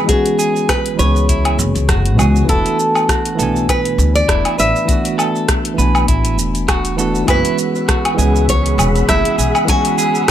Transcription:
Already playing: E3 G#3 B3 C#4 G#4
0.04 E3 G#3 B3
0.09 C#4 F#4 G#4, kick, closed hi-hat, shaker
0.26 closed hi-hat, shaker
0.39 G#4, shaker
0.56 shaker
0.69 B4, kick, cross-stick, closed hi-hat, low woodblock, shaker
0.86 closed hi-hat
0.95 C#2 E3 G#3 B3 B4
0.99 C#4 G#4 C#5, shaker
1.16 shaker
1.29 E4, kick, closed hi-hat, shaker
1.45 closed hi-hat, low woodblock
1.59 F#1, shaker
1.75 C#2, closed hi-hat, shaker
1.89 F#1 F#4, kick, cross-stick, closed hi-hat, shaker
2.06 closed hi-hat
2.17 C#2 E3 G#3 B3 C#4 F#4 G#4, low woodblock, shaker
2.36 shaker
2.45 E1 E3 A3 B3 E4, kick, closed hi-hat
2.49 D4 F#4 A4, shaker
2.66 closed hi-hat, shaker
2.80 shaker
2.95 low woodblock, shaker
3.09 F#4, kick, cross-stick, closed hi-hat, shaker
3.25 closed hi-hat
3.35 B1 E3 A3 B3
3.39 D4 A4 G#5, shaker
3.56 shaker
3.69 B4, kick, closed hi-hat, low woodblock, shaker
3.85 closed hi-hat
3.98 D2, shaker
4.15 D5, closed hi-hat, shaker
4.28 E1 E4, kick, cross-stick, closed hi-hat, shaker
4.45 closed hi-hat, low woodblock
4.58 A1 B4 E5, shaker
4.76 shaker
4.85 E3 A3 B3 F#4, kick, closed hi-hat
4.89 D4 F#4, shaker
5.05 closed hi-hat, shaker
5.18 A4, low woodblock, shaker
5.36 shaker
5.49 kick, cross-stick, closed hi-hat, shaker
5.65 closed hi-hat
5.74 B1 E3 A3 B3 B4
5.79 D4 G#5, shaker
5.95 low woodblock, shaker
6.08 A1 E4, kick, closed hi-hat, shaker
6.25 closed hi-hat, shaker
6.38 E1, shaker
6.55 closed hi-hat, shaker
6.68 F#4, kick, cross-stick, closed hi-hat, low woodblock, shaker
6.85 closed hi-hat, shaker
6.96 E3 A3 B3 D4 F#4 A4, shaker
7.15 shaker
7.24 E3 G#3 B3 E4, closed hi-hat, low woodblock
7.28 F#1 C#4 F#4 G#4 B4 F#5 B5 E6, kick, shaker
7.45 closed hi-hat, shaker
7.59 shaker
7.75 shaker
7.88 F#4, kick, cross-stick, closed hi-hat, shaker
8.05 closed hi-hat, low woodblock
8.15 C#2 E3 G#3 B3 G#4
8.19 C#4 G#4, shaker
8.36 shaker
8.48 C#5, kick, closed hi-hat, shaker
8.66 closed hi-hat
8.78 E1, low woodblock, shaker
8.96 closed hi-hat, shaker
9.09 F#1 E4 E5, kick, cross-stick, closed hi-hat, shaker
9.25 closed hi-hat
9.38 B1 G#4, shaker
9.55 low woodblock, shaker
9.65 E3 G#3 F#4, kick, closed hi-hat
9.69 B3 C#4 F#4 G#5, shaker
9.85 closed hi-hat, shaker
9.98 G#4, shaker
10.15 shaker

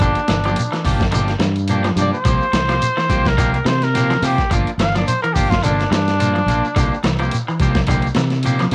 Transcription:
Already playing: D4
0.00 G1 D3 F3 A#3 D4 G4, kick, shekere
0.15 closed hi-hat, shekere
0.28 G1 E3, snare, closed hi-hat, high conga, low conga, shekere
0.44 F3 A#3 D4 G4, closed hi-hat, high conga, shekere
0.56 closed hi-hat, shekere
0.72 E3, snare, closed hi-hat, shekere
0.85 G1 F3 A#3 D4 G4, kick, open hi-hat, low conga, shekere
1.00 kick, snare, high conga, shekere
1.12 D3 F3 A#3 D4 G4, closed hi-hat, shekere
1.28 snare, closed hi-hat, shekere
1.39 G2 E3, snare, closed hi-hat, high conga, shekere
1.56 closed hi-hat, shekere
1.68 F3 A#3 D4 G4, closed hi-hat, shekere
1.84 F3, snare, closed hi-hat, high conga, shekere
1.96 G2 F3 A#3 D4 G4, closed hi-hat, high conga, low conga, shekere
2.01 D5
2.13 C5, shekere
2.25 C2 F3 A#3 C4 G4, kick, closed hi-hat, shekere
2.42 shekere
2.53 C2 E3, snare, closed hi-hat, high conga, low conga, shekere
2.69 F3 A#3 C4 G4, snare, closed hi-hat, shekere
2.82 closed hi-hat, shekere
2.97 E3, snare, shekere
3.09 C2 F3 A#3 C4 G4, kick, snare, closed hi-hat, low conga, shekere
3.25 A#4, kick, snare, closed hi-hat, high conga, shekere
3.38 F3 A#3 C4 G4, muted clean electric guitar stroke, kick, snare, closed hi-hat, high conga, low conga, shekere
3.54 A#4, closed hi-hat, shekere
3.65 C3 E3 C5, snare, closed hi-hat, high conga, shekere
3.82 A#4, snare, closed hi-hat, shekere
3.94 F3 A#3 C4 G4, snare, closed hi-hat, shekere
4.10 F3, snare, closed hi-hat, high conga, shekere
4.22 C3 F3 A#3 C4 G4, open hi-hat, high conga, low conga, shekere
4.38 kick, snare, closed hi-hat, shekere
4.51 G1 F3 A#3 D4 F4, muted clean electric guitar stroke, kick, closed hi-hat, shekere
4.67 closed hi-hat, shekere
4.78 G1 E3, snare, closed hi-hat, high conga, shekere
4.82 F5
4.95 F3 A#3 D4 D5, snare, closed hi-hat, high conga, shekere
5.08 C5, closed hi-hat, shekere
5.22 E3 A#4, closed hi-hat, shekere
5.33 G1 F3 A#3 D4 F4 G4, kick, open hi-hat, low conga, shekere
5.50 F4, kick, snare, high conga, shekere
5.63 D3 F3 A#3 D4 F4, closed hi-hat, high conga, low conga, shekere
5.79 snare, closed hi-hat, shekere
5.91 G2 E3 D4, snare, closed hi-hat, high conga, shekere
6.08 snare, closed hi-hat, shekere
6.20 F3 A#3 D4 F4, closed hi-hat, shekere
6.35 F3, closed hi-hat, high conga, shekere
6.46 A#1 A#3 D4 F4, muted clean electric guitar stroke, closed hi-hat, high conga, low conga, shekere
6.65 shekere
6.76 C2 D3 F3 A#3 C4 G4, kick, closed hi-hat, shekere
6.94 shekere
7.04 C2 E3, snare, closed hi-hat, high conga, shekere
7.19 F3 A#3 C4 G4, closed hi-hat, shekere
7.31 closed hi-hat, shekere
7.48 E3, shekere
7.59 C2 F3 A#3 C4 G4, kick, closed hi-hat, low conga, shekere
7.75 kick, snare, closed hi-hat, high conga, shekere
7.87 D3 F3 A#3 C4 G4, kick, closed hi-hat, high conga, shekere
8.02 closed hi-hat
8.07 shekere
8.15 C3 E3, snare, closed hi-hat, high conga, shekere
8.30 snare, closed hi-hat, shekere
8.43 F3 A#3 C4 G4, closed hi-hat, shekere
8.59 F3, snare, closed hi-hat, high conga, shekere
8.71 C3, open hi-hat

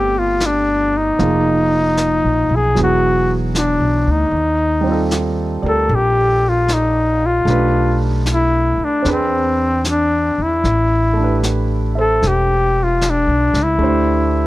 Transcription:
Already playing: G1 G3 A3 B3 C4 G4 D5
0.19 F4
0.40 snare, hi-hat pedal
0.46 D4
0.97 D#4
1.19 F1 F3 A#3 D#4 G#4, brush sweep, snare
1.97 snare, hi-hat pedal
2.24 A#1
2.49 B1
2.56 G#4
2.75 E1 E3 F#3 B3 G#4, brush sweep, snare
2.83 F#4
3.55 D4, snare, hi-hat pedal
3.80 B1
4.07 D2 D#4
4.31 D#2, brush sweep
4.81 G3 C4
4.88 F4 A4
5.11 snare, hi-hat pedal
5.62 D2 G4 A#4 D5
5.68 A4
5.89 A#1, brush sweep
5.95 G4
6.49 F4
6.68 snare, hi-hat pedal
6.73 D#4
7.26 F4
7.45 B1 A3 D4 G4, brush sweep, snare
7.50 B4
8.26 snare, hi-hat pedal
8.34 E4
8.78 muted upright bass stroke
8.84 D4
9.03 E2 C4 D4 G#4, brush sweep, snare
9.08 B4
9.12 C4
9.84 snare, hi-hat pedal
9.89 D4
10.38 E2
10.43 E4
10.64 A1, brush sweep, snare
11.13 A3 D4
11.21 G4 B4
11.43 snare, hi-hat pedal
11.95 A4 C5 E5
12.00 A4
12.22 E1, brush sweep, snare
12.27 G4
12.83 F4
13.01 snare, hi-hat pedal
13.10 D4
13.27 B1
13.54 C#2, snare
13.63 E4
13.78 D2 A3 D4 G4, brush sweep
13.83 C5

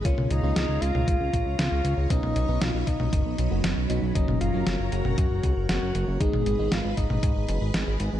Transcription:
Already playing: G#4
0.05 C#2 A#3 C#4 F4 C#5 F5 A#5, kick, closed hi-hat
0.18 C#2, mid tom
0.30 C#2 D#4, closed hi-hat
0.43 C#2 A#3 C#4 F4
0.56 C#2, snare, closed hi-hat
0.69 C#2
0.82 C#2 F4, closed hi-hat
0.95 C#2, mid tom
1.08 G#1, kick, closed hi-hat
1.20 C#2
1.33 A#1, kick, closed hi-hat
1.46 C#2
1.59 C#2 F4, snare, closed hi-hat
1.71 C#2
1.84 C#2, closed hi-hat
1.97 C#2
2.10 B1 F#3 B3 C#4 D#4 D#5 B5, kick, closed hi-hat
2.23 B1, mid tom
2.36 B1, closed hi-hat
2.48 B1 B3 C#4 D#4
2.61 B1 F4, snare, closed hi-hat
2.74 B1
2.87 B1 D#4, kick, closed hi-hat
3.00 B1, mid tom
3.13 F#1, kick, closed hi-hat
3.26 B1
3.38 B1, closed hi-hat
3.51 F#1 B3 C#4 F#4
3.64 F#1, snare, closed hi-hat
3.77 B1
3.90 B1 B3 C#4 D#4, closed hi-hat
4.02 B1
4.15 F#1 F#3 A#3 C#4 D#4 A#4 C#5 A#5, kick, closed hi-hat
4.28 F#1, mid tom
4.41 F#1 F4, closed hi-hat
4.54 F#1 F#3 A#3 C#4
4.67 F#1, snare, closed hi-hat
4.80 F#1
4.92 F#1 F#4, closed hi-hat
5.05 F#1, mid tom
5.18 F#2, kick, closed hi-hat
5.31 F#1
5.43 C#2, kick, closed hi-hat
5.57 F#1
5.69 F#1 F#4, snare, closed hi-hat
5.82 F#1
5.95 F#1, closed hi-hat
6.08 F#1
6.20 G#1 G#3 B3 D#4 G#4 B4 D#5 B5, kick, closed hi-hat
6.33 G#1, mid tom
6.46 G#1, closed hi-hat
6.59 G#1 G#3 B3 D#4
6.72 G#1 F4, snare, closed hi-hat
6.85 G#1
6.97 G#1 D#4, kick, closed hi-hat
7.10 G#1, mid tom
7.23 G#2, kick, closed hi-hat
7.36 G#1
7.49 F#1, closed hi-hat
7.61 G#1
7.74 G#1, snare, closed hi-hat
7.87 G#1
8.00 G#1, closed hi-hat
8.13 G#1

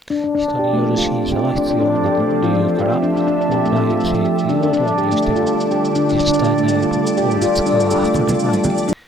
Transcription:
0.10 F3 C4 D4 A4 D5, shaker
0.24 D4, shaker
0.34 D4, shaker
0.48 D5, shaker
0.59 G4, shaker
0.73 A3, shaker
0.84 shaker
0.97 F4, shaker
1.08 shaker
1.22 shaker
1.32 G4, shaker
1.46 shaker
1.56 D4, shaker
1.70 D4, shaker
1.81 D4, shaker
1.95 D5, shaker
2.05 G4 E5, shaker
2.19 A3, shaker
2.30 shaker
2.43 F4, shaker
2.54 shaker
2.68 shaker
2.78 G4, shaker
2.93 shaker
3.02 D4, shaker
3.16 D4, shaker
3.27 D4, shaker
3.41 D5, shaker
3.51 G4, shaker
3.65 A3, shaker
3.76 shaker
3.90 F4, shaker
3.99 D3 G3 D4 D5, shaker
4.14 shaker
4.25 G4, shaker
4.39 shaker
4.49 D4, shaker
4.63 D4, shaker
4.73 D4, shaker
4.87 D5, shaker
4.98 G4, shaker
5.12 A3, shaker
5.22 shaker
5.36 F4, shaker
5.47 shaker
5.61 shaker
5.71 G4, shaker
5.85 shaker
5.95 D4, shaker
6.09 D4, shaker
6.20 D4, shaker
6.34 D5, shaker
6.44 G4, shaker
6.58 A3, shaker
6.68 shaker
6.82 F4, shaker
6.93 shaker
7.07 shaker
7.17 G4, shaker
7.31 shaker
7.42 F4, shaker
7.56 A4, shaker
7.66 D4, shaker
7.80 F4, shaker
7.90 F3 C4 G4 E5, muted conga, shaker
8.04 A3, shaker
8.14 low conga, shaker
8.29 F4, muted conga, high conga, low conga, shaker
8.39 shaker
8.53 muted conga, shaker
8.64 G4, low conga, shaker
8.78 muted conga, shaker
8.88 D4, high conga, shaker

